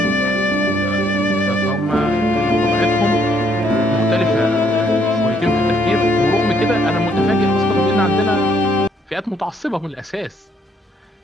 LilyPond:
<<
  \new Staff \with { instrumentName = "Ambient pad" } { \time 3/4 \key d \minor \tempo 4 = 102 << { <g' d''>2. | r2. | r2. | d''2.~ |
d''2. | } \\ { g2. | a2.~ | a2.~ | a2. |
r2. | } >> }
  \new Staff \with { instrumentName = "Violin" } { \time 3/4 \key d \minor d''2~ d''8 r8 | f'2. | e'2. | f'2. |
g'2. | }
  \new Staff \with { instrumentName = "Felt piano" } { \time 3/4 \key d \minor c,16 c''16 g'16 d'16 g,16 c''16 g'16 d'16 g,16 c''16 g'16 d'16 | d,4 <d' f' a'>4 <d' f' a'>4 | a,,4 <c' e' a'>4 <c' e' a'>4 | d,4 <d' f' a'>4 <d' f' a'>4 |
c,4 <d' g' c''>4 <d' g' c''>4 | }
  \new Staff \with { instrumentName = "Viola" } { \clef bass \time 3/4 \key d \minor r2. | d16 f16 a16 d'16 a16 f16 d16 f16 a16 d'16 a16 f16 | c16 e16 a16 c'16 a16 e16 c16 e16 a16 c'16 a16 e16 | d16 f16 a16 d'16 a16 f16 d16 f16 a16 d'16 a16 f16 |
d16 g16 c'16 d'16 c'16 g16 d16 g16 c'16 d'16 c'16 g16 | }
  \new Staff \with { instrumentName = "Cello" } { \clef bass \time 3/4 \key d \minor g2~ g8 r8 | a,2.~ | a,2. | a,2. |
g,2. | }
>>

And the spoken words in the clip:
يعني فهم طبيعتهم مختلفة شويتين في التفكير. ورغم كده أنا متفاجئ أصلا بأن عندنا فئات متعصبة من الأساس